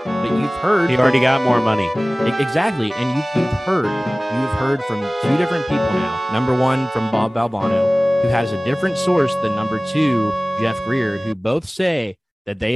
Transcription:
<<
  \new Staff \with { instrumentName = "Bandoneon" } { \time 4/4 \key fis \minor \tempo 4 = 128 << { cis''8. eis''8. fis''8 gis''8 fis''4 r8 | e''8. g''8. a''8 b''8 a''4 r8 | bis'8. dis''8. eis''8 fis''8 eis''4 gis''8 | fis''2. r4 |
cis''1~ | cis''1 | } \\ { <fis' a'>8. <a' cis''>4~ <a' cis''>16 <b' d''>8 <b' d''>4. | <g' a'>8. e''4~ e''16 <d'' fis''>8 <d'' fis''>4. | <dis' gis'>8. <gis' bis'>4~ <gis' bis'>16 b'8 <gis' b'>4. | <a' cis''>2. r4 |
r1 | r1 | } >> }
  \new Staff \with { instrumentName = "Nylon-string guitar" } { \time 4/4 \key fis \minor <fis, cis fis a cis' fis'>8 <fis, cis fis a cis' fis'>8 r2 <b, fis b d' fis'>8 r8 | <cis e a cis' g'>8 <cis e a cis' g'>8 r2 <b, fis b d' fis'>8 r8 | <bis, dis gis bis gis'>8 <bis, dis gis bis gis'>8 r2 <cis eis gis b gis'>8 r8 | <fis, cis fis a cis' fis'>8 <fis, cis fis a cis' fis'>8 r2 <cis gis b eis' gis'>8 r8 |
<fis, cis fis a cis' fis'>1~ | <fis, cis fis a cis' fis'>1 | }
>>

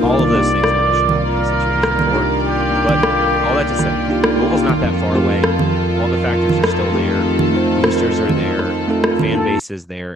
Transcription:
<<
  \new Staff \with { instrumentName = "Muted trumpet" } { \time 4/4 \key c \dorian \tempo 4 = 100 d''2 bes'2 | g'2.~ g'8 r8 | r1 | r2. r8 a'8 | }
  \new Staff \with { instrumentName = "Tine electric piano" } { \time 4/4 \key c \dorian <bes d' ees' f' bes'>8 <bes d' ees' f' g'>16 r2 r8. <bes d' ees' f' g'>8~ | <bes d' ees' f' g'>8 <bes d' ees' f' bes'>2~ <bes d' ees' f' bes'>16 <bes d' ees' f' g'>8. <bes d' ees' f' g'>16 r16 | r8 <a c' ees' f' g'>16 r2 r8. <a c' ees' f' g'>8~ | <a c' ees' f' g'>8 <a c' ees' f' c''>2~ <a c' ees' f' c''>16 <a c' ees' f' a'>8. <bes d' ees' f' a'>8 | }
  \new Staff \with { instrumentName = "String section" } { \time 4/4 \key c \dorian << { <ees bes d''>1~ | <ees bes d''>1 | <ees a'>1~ | <ees a'>1 | } \\ { f'1~ | f'1~ | f'1~ | f'1 | } >> }
  \new Staff \with { instrumentName = "Fingered electric bass" } { \clef bass \time 4/4 \key c \dorian c,1~ | c,1 | f,1~ | f,1 | }
  \new DrumStaff \with { instrumentName = "Drums" } \drummode { \time 4/4 r16 cgl8. ss8. cgl16 r4 ss16 cgl8. | r8. cgl16 ss4 r16 <cgl ss>8. ss8. cgl16 | r4 ss16 cgl8. r8. cgl16 ss4 | r16 cgl8. ss8. cgl16 r16 ss8. ss16 cgl8. | }
>>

